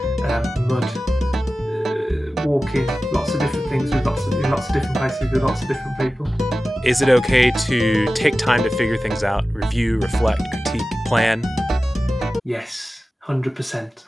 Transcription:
X:1
M:4/4
L:1/8
Q:"Swing" 1/4=232
K:Ador
V:1 name="Steel-string acoustic guitar"
c B d f e c d B | c B A A4- A | z4 A _B =B c | d c B _B A D F A |
B c d f g f e ^d | e d f a g2 z2 | z B c ^d e f g ^g | a g e d c B A G |
A B c c4- c | z4 z g f e | f g a _b a g f e | f g e ^c d =c B _B |]
V:2 name="Five-string banjo"
z2 [A,E] z3 [A,E] z | z2 [A,E] z3 [A,E] z | z2 [A,DF] z3 [A,DF] z | z2 [A,DF] z3 [A,DF] z |
z2 [B,DG] z3 [B,DG] z | z2 [A,E] z3 [A,E] z | z2 [A,E] z3 [A,E] z | z2 [A,E] z3 [A,E] z |
z2 [A,E] z3 [A,E] z | z2 [A,E] z3 [A,E] z | z2 [A,DF] z3 [A,DF] z | z2 [A,DF] z3 [A,DF] z |]
V:3 name="Upright bass" clef=bass
C,,4 A,,4 | C,,4 A,,4 | D,,4 A,,,4 | D,,4 B,,,2 A,,,2 |
G,,,4 D,,4 | A,,,4 E,,,4 | A,,,4 E,,,4 | A,,,4 E,,,4 |
A,,,4 E,,,4 | A,,,2 A,,,2 B,,,2 C,,2 | D,,4 A,,,4 | D,,2 C,,2 B,,,2 A,,,2 |]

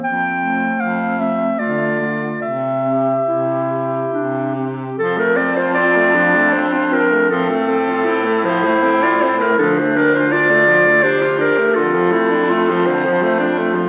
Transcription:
X:1
M:3/4
L:1/16
Q:1/4=78
K:F
V:1 name="Clarinet"
g4 f2 e2 d4 | e8- e2 z2 | A B d c d4 c2 B2 | A6 c3 d c B |
A c B c d4 c2 B2 | A6 c4 z2 |]
V:2 name="Clarinet"
z2 A,4 A,2 A,2 A,2 | z2 C2 E4 D2 C2 | z4 F2 D6 | C4 E8 |
D4 F4 G4 | F2 E2 F2 z2 F4 |]
V:3 name="Alto saxophone"
z2 C4 C2 F2 F2 | z2 G4 G4 G2 | F, A, C F C A, F, A, C F C A, | F, A, C F C A, F, A, C F C A, |
F, A, D F D A, F, A, D F D A, | D, F, A, D A, F, D, F, A, D A, F, |]
V:4 name="Baritone saxophone" clef=bass
F,,4 F,,4 D,4 | C,4 C,4 C,4 | F,,12 | A,,12 |
D,,8- D,,2 z2 | F,,12 |]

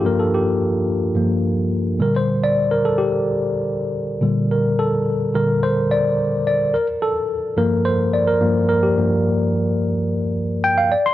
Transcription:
X:1
M:4/4
L:1/16
Q:1/4=108
K:Gdor
V:1 name="Tine electric piano"
B A G2 z8 z2 B c- | c d2 B A G8- G2 z | B2 A4 B2 c2 d4 d2 | B2 A4 B2 c2 d B3 B G- |
G8- G z3 g f d c' |]
V:2 name="Tine electric piano" clef=bass
[G,,F,B,]6 z2 [G,,F,B,]2 z4 [B,,D,G,]2- | [B,,D,G,]12- [B,,D,G,]2 [B,,D,G,]2 | z6 [B,,D,G,]2 z8 | z6 [G,,F,B,]2 z4 [G,,F,B,]2 z2 |
[G,,F,B,]6 z8 z2 |]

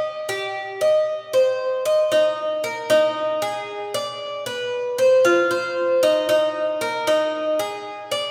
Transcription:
X:1
M:4/4
L:1/8
Q:1/4=115
K:Cm
V:1 name="Cuban tres"
e G2 e2 c2 e | [K:Eb] E2 B E2 A2 d- | d =B2 c F c2 E | E2 B E2 A2 d |]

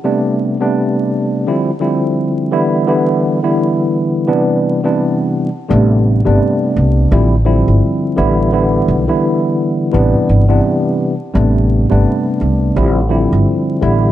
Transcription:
X:1
M:4/4
L:1/16
Q:"Swing 16ths" 1/4=85
K:Am
V:1 name="Tine electric piano" clef=bass
[C,G,A,B,D]3 [C,G,A,B,D]4- [C,G,A,B,D] [D,F,G,CE] z [D,F,G,CE]4 [D,E,G,B,E]2 | [D,E,G,B,E]3 [D,E,G,B,E]4- [D,E,G,B,E] [C,E,G,B,D]3 [C,E,G,B,D]4 z | [C,G,A,B,D]3 [C,G,A,B,D]4- [C,G,A,B,D] [D,F,G,CE] z [D,F,G,CE]4 [D,E,G,B,E]2 | [D,E,G,B,E]3 [D,E,G,B,E]4- [D,E,G,B,E] [C,E,G,B,D]3 [C,E,G,B,D]4 z |
[C,G,A,B,D]3 [C,G,A,B,D]4- [C,G,A,B,D] [D,F,G,CE] z [D,F,G,CE]4 [D,E,G,B,E]2 |]
V:2 name="Upright bass" clef=bass
z16 | z16 | A,,,3 G,,, z2 C,,2 A,,,3 G,,, z2 A,,,2- | A,,,2 B,,, z4 z A,,, z G,,,2 z4 |
A,,,3 G,,, z2 C,,2 A,,,3 G,,, z2 A,,,2 |]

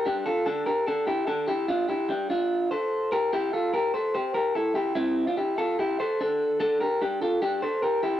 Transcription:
X:1
M:4/4
L:1/16
Q:1/4=146
K:Cmix
V:1 name="Clean electric guitar"
[DG]2 [FA]2 [DA]2 [GB]2 [DA]2 [EG]2 [DA]2 [EG]2 | [DF]2 [EG]2 [DG]2 [DF]4 [Ac]4 [GB]2 | [EG]2 [FA]2 [GB]2 [Ac]2 [Gc]2 [GB]2 [EA]2 [EG]2 | [CE]3 [DF] [EG]2 [FA]2 [EG]2 [Ac]2 [DA]4 |
[DA]2 [GB]2 [DG]2 [FA]2 [DG]2 [Ac]2 [GB]2 [EG]2 |]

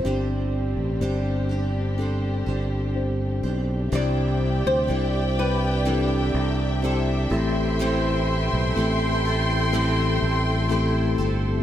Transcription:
X:1
M:4/4
L:1/16
Q:1/4=62
K:C
V:1 name="Nylon-string guitar"
c12 z4 | d3 c3 B6 A4 | c8 z8 |]
V:2 name="String section"
[G,CDG]16 | [Gdeg]12- [Gdeg]2 [Agc']2- | [Agc']16 |]
V:3 name="Tine electric piano"
[CDGc]4 [CDGc]4 [CDGA]4 [CDGc]4 | [CDEGc]4 [CDEGd]4 [CDEGA]4 [CDEGc]2 [A,CEGA]2- | [A,CEGA]4 [A,CEGA]4 [A,CEGA]4 [A,CEGA]4 |]
V:4 name="Tine electric piano" clef=bass
G,,6 z8 z2 | C,6 z8 A,,2- | A,,4 z12 |]
V:5 name="Steel-string acoustic guitar"
[G,DGc]4 [G,DGc]2 [DGc]2 [G,DGc]2 [DGc]4 [DGc]2 | [C,E,G,DEc]4 [G,DE]4 [C,E,G,DE]4 [G,DEc]2 [G,CEA]2 | [A,,E,G,CEA]4 [G,CEA]2 [G,CEA]2 [A,,E,G,CEA]4 [G,CEA]2 [G,CEA]2 |]
V:6 name="French horn section"
z16 | [G,G]6 z2 [D,D]4 z2 [E,E]2- | [E,E]12- [E,E]2 z2 |]
V:7 name="Fingered electric bass" clef=bass
G,,,3 A,,, G,,,6 G,,,4 B,,,2 | C,,3 D,, C,,6 C,,4 A,,,2- | A,,,3 B,,, A,,,6 A,,,4 G,,,2 |]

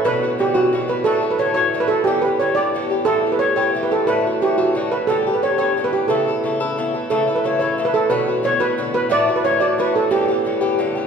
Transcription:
X:1
M:6/8
L:1/16
Q:3/8=119
K:Amix
V:1 name="Steel pan"
B4 G2 F4 B2 | A3 B c2 c3 B A2 | G2 B2 c2 d6 | A3 B c2 c3 B A2 |
B4 G2 F4 B2 | A3 B c2 c3 B G2 | A8- A2 z2 | A3 B c2 c3 B A2 |
B4 c2 B4 B2 | d3 B c2 d2 B2 A2 | G8 z4 |]
V:2 name="Bouzouki"
[B,,D,B,F]2 [D,B,F]2 [B,,D,B,F]2 [B,,D,B,F]2 [B,,D,B,F]2 [D,B,F]2 | [A,,D,A,F]2 [D,A,F]2 [A,,D,A,F]2 [A,,D,A,F]2 [A,,D,A,F]2 [D,A,F]2 | [G,,D,B,G]2 [D,B,G]2 [G,,D,B,G]2 [G,,D,B,G]2 [G,,D,B,G]2 [D,B,G]2 | [G,,E,B,G]2 [E,B,G]2 [G,,E,B,G]2 [G,,E,B,G]2 [G,,E,B,G]2 [E,B,G]2 |
[A,,D,A,F]2 [D,A,F]2 [A,,D,A,F]2 [A,,D,A,F]2 [A,,D,A,F]2 [D,A,F]2 | [G,,D,B,G]2 [D,B,G]2 [G,,D,B,G]2 [G,,D,B,G]2 [G,,D,B,G]2 [D,B,G]2 | [C,B,EA]2 [B,EA]2 [C,B,EA]2 [C,B,EA]2 [C,B,EA]2 [B,EA]2 | [C,A,EA]2 [A,EA]2 [C,A,EA]2 [C,A,EA]2 [C,A,EA]2 [A,EA]2 |
[B,,D,B,F]2 [D,B,F]2 [B,,D,B,F]2 [B,,D,B,F]2 [B,,D,B,F]2 [D,B,F]2 | [A,,D,A,F]2 [D,A,F]2 [A,,D,A,F]2 [A,,D,A,F]2 [A,,D,A,F]2 [D,A,F]2 | [G,,D,B,G]2 [D,B,G]2 [G,,D,B,G]2 [G,,D,B,G]2 [G,,D,B,G]2 [D,B,G]2 |]
V:3 name="Harmonium" clef=bass
[A,,E,]12- | [A,,E,]12- | [A,,E,]12 | [A,,E,]12- |
[A,,E,]12- | [A,,E,]12- | [A,,E,]12 | [A,,E,]12- |
[A,,E,]12- | [A,,E,]12- | [A,,E,]12 |]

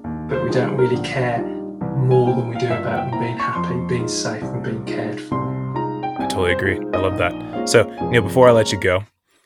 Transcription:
X:1
M:4/4
L:1/8
Q:"Swing" 1/4=136
K:Fm
V:1 name="Grand piano"
z c A B z4 | z a g f =e [_g=g] b d' | c'3 z4 z | c'2 b g [ga] c z [Ee]- |
[K:Bbm] [Ee]2 [Ff]2 [Aa]2 [Bb]2 |]
V:2 name="Grand piano"
E,,2 [G,=DEF] z [B,,,=D,]2 [G,DEF] z | [C,,=E,]2 [B,C=E] z G,,,2 [B,CE] z | [F,,F,]2 [A,EF] z [C,,C,]2 [A,EF] z | [C,,C,]2 [A,EF] z [C,,C,]2 [A,EF] z |
[K:Bbm] [B,,,B,,]2 [A,B,CD] z [F,,,F,,]2 [A,B,CD] z |]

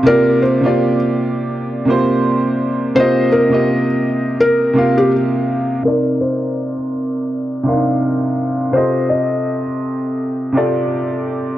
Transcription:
X:1
M:4/4
L:1/16
Q:"Swing 16ths" 1/4=83
K:Cdor
V:1 name="Felt piano"
B2 c3 z8 z3 | c2 B3 z3 B3 G z4 | B2 c3 z8 z3 | c2 e3 z8 z3 |]
V:2 name="Upright piano"
[C,B,FGd]2 z [C,B,FGd]4- [C,B,FGd] z2 [C,B,FGc]4 z2 | [C,B,FGe]2 z [C,B,FGe]4- [C,B,FGe] z2 [C,B,FGf]4 z2 | [C,CEBd]6 z4 [C,CDEBf]4 z2 | [C,CFGAe]6 z4 [C,CFGAd]4 z2 |]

